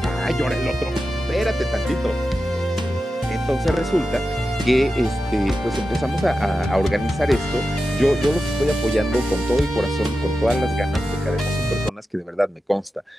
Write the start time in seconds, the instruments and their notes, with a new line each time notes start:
Already playing: ambient pad C6
0.02 fingered electric bass A#1, grand piano A#2 A#3 C4 F4 A#4, french horn section F3 F4, nylon-string guitar A#3 C4 F4 A#4, ambient pad C5 F5, violin F5, kick, closed hi-hat
0.26 nylon-string guitar C4 F4 A#4
0.50 violin D#5, closed hi-hat
0.72 fingered electric bass C2, nylon-string guitar C4 F4 A#4, closed hi-hat
0.95 nylon-string guitar A#3 C4 F4 A#4, violin D5, snare, closed hi-hat
1.17 nylon-string guitar C4 F4 A#4
1.40 nylon-string guitar A#3 C4 F4, violin D5, closed hi-hat
1.44 nylon-string guitar A#4
1.63 nylon-string guitar C4 F4 A#4
1.84 grand piano A#3 C4 F4 A#4, violin C5, closed hi-hat
2.09 nylon-string guitar C4 F4 A#4
2.31 fingered electric bass F2, french horn section G3 G4, nylon-string guitar A#3 C4 F4, kick, closed hi-hat
2.35 nylon-string guitar A#4
2.54 nylon-string guitar C4 F4 A#4
2.77 nylon-string guitar A#3 C4 F4 A#4, snare, closed hi-hat
3.22 fingered electric bass A#1, nylon-string guitar A#3 C4 F4, violin G5, closed hi-hat
3.26 nylon-string guitar A#4
3.67 fingered electric bass G1, nylon-string guitar G2 D3 G3 A#3 D4 A4, grand piano G2 A#3 D4 G4 A4, french horn section A3 A4, ambient pad D5 G5 A5, violin F5, kick, closed hi-hat
3.90 nylon-string guitar G3 A#3 D4 A4
4.13 closed hi-hat
4.36 fingered electric bass A#1, nylon-string guitar G3 A#3 D4 A4
4.59 nylon-string guitar G2 D3 G3 A#3 D4 A4, snare, closed hi-hat
4.81 nylon-string guitar G3 A#3 D4 A4
5.03 nylon-string guitar G3 A#3 D4 A4, violin G5, closed hi-hat
5.26 nylon-string guitar G3 A#3 D4 A4
5.47 grand piano A#3 D4 G4 C5, kick, snare
5.51 violin G5
5.71 nylon-string guitar G3 A#3 D4 A4, snare
5.94 fingered electric bass D2, nylon-string guitar G3 A#3 D4 A4, french horn section G3 G4, high tom
6.17 nylon-string guitar G3 A#3 D4 A4, high tom
6.39 nylon-string guitar G2 D3 G3 A#3 D4 A4
6.63 mid tom
6.83 fingered electric bass D2, nylon-string guitar G3 A#3 D4 A4, floor tom
6.88 violin G5
7.09 floor tom
7.29 fingered electric bass G1, grand piano G2 D3 A#3 G4 A4 A#4, french horn section D3 D4, ambient pad G3 G4, violin F5, kick, crash
7.77 violin D#5, hi-hat pedal, open hi-hat
8.00 fingered electric bass A#1, open hi-hat
8.22 violin D5, snare, hi-hat pedal, open hi-hat
8.45 hi-hat pedal, open hi-hat
8.68 violin D5, hi-hat pedal, open hi-hat
8.91 hi-hat pedal
9.12 grand piano A#3 D4 G4 A#4, violin A#4, hi-hat pedal, open hi-hat
9.59 fingered electric bass D2, kick, hi-hat pedal, open hi-hat
10.04 snare, hi-hat pedal, open hi-hat
10.49 fingered electric bass D2, violin G5, hi-hat pedal, open hi-hat
10.93 fingered electric bass G1, grand piano G2 D3 A#3 G4 A4 A#4, violin F5, kick, hi-hat pedal, open hi-hat
11.39 violin D#5, hi-hat pedal, open hi-hat
11.63 fingered electric bass A#1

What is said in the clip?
Ay, ahora el otro. Espérate tantito. Entonces resulta que este, pues empezamos a, a, organizar esto. Yo, yo los estoy apoyando con todo el corazón y con todas las ganas, porque además son personas que de verdad me consta,